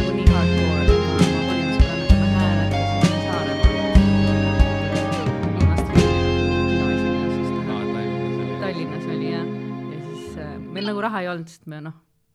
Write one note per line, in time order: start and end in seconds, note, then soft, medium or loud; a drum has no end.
0.00 0.23 F2 medium
0.00 2.06 C3 medium
0.00 0.25 F3 medium
0.00 0.26 F3 medium
0.00 0.56 G#3 medium
0.00 2.06 G#3 medium
0.00 1.47 F4 medium
0.00 2.06 F4 medium
0.00 0.86 G#4 medium
0.00 1.18 G#4 medium
0.26 2.06 F2 loud
0.26 2.08 F3 medium
0.26 2.10 F3 medium
0.26 kick loud
0.26 ride medium
0.30 0.91 C5 loud
0.57 1.48 G#3 medium
0.57 1.17 C4 medium
0.57 ride soft
0.87 1.79 C4 medium
0.87 2.16 G#4 medium
0.87 1.21 A#4 medium
0.87 kick medium
0.87 ride soft
1.18 1.79 C4 medium
1.18 2.16 G#4 medium
1.18 1.76 C5 medium
1.18 snare loud
1.18 ride medium
1.48 2.16 G#3 medium
1.48 2.15 F4 medium
1.48 ride soft
1.80 2.68 C#5 loud
1.80 kick medium
1.80 ride soft
2.09 3.91 G1 loud
2.09 5.91 C#3 medium
2.09 3.94 D#3 medium
2.09 5.91 G3 medium
2.09 3.94 G3 medium
2.09 5.91 D#4 medium
2.09 kick loud
2.09 ride medium
2.40 3.32 A#3 medium
2.40 3.01 D#4 medium
2.40 ride soft
2.71 3.62 C#4 medium
2.71 4.59 C#5 medium
2.71 3.01 F5 medium
2.71 ride soft
3.01 3.63 D#4 medium
3.01 4.91 G4 medium
3.01 3.98 D#5 medium
3.01 snare loud
3.01 ride medium
3.33 4.26 A#3 medium
3.33 5.25 G4 medium
3.33 ride soft
3.63 4.58 C#4 medium
3.63 4.26 D#4 medium
3.63 kick medium
3.63 ride soft
3.95 5.91 G1 loud
3.95 5.95 D#3 medium
3.95 5.93 G3 medium
3.95 5.24 C#5 medium
3.95 kick loud
3.95 ride medium
4.27 5.25 A#3 medium
4.27 4.91 D#4 medium
4.27 ride soft
4.59 5.59 C#4 medium
4.59 6.00 C#5 medium
4.59 kick medium
4.59 ride soft
4.92 5.60 D#4 medium
4.92 6.02 G4 medium
4.92 snare medium
5.11 snare soft
5.26 5.89 A#3 medium
5.26 5.98 G4 medium
5.26 high tom medium
5.43 mid tom medium
5.60 5.98 C#4 medium
5.60 5.96 D#4 medium
5.60 mid tom loud
5.78 floor tom medium
5.89 10.86 F3 medium
5.89 10.82 G#3 medium
5.95 10.84 F1 medium
5.95 10.84 C3 medium
5.95 10.84 G#3 medium
5.95 10.88 C4 medium
5.95 10.91 C4 medium
5.95 10.84 F4 medium
5.95 10.89 F4 medium
5.95 10.91 G#4 medium
5.95 10.87 C5 medium
5.95 snare loud
5.95 floor tom loud
6.00 10.93 C5 medium
6.06 10.99 F4 medium